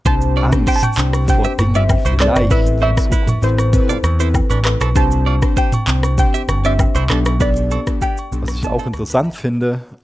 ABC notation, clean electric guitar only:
X:1
M:4/4
L:1/16
Q:1/4=98
K:C
V:1 name="Clean electric guitar"
[Gc] z [Fd] z [Gc]2 z3 [Ge] z [Fd] z [Ec] [CA] z | [EB] z [Ec] z [EB]2 z3 [Fd] z [Ec] z [DB] z [CA] | [Gc] z [Fd] z [Gc]2 z3 [Ge] z [Fd] z [Ec] [DA] z | [DB] z [CA] z [B,G]2 z3 [CA] z [DB] z [B,G] z [CA] |]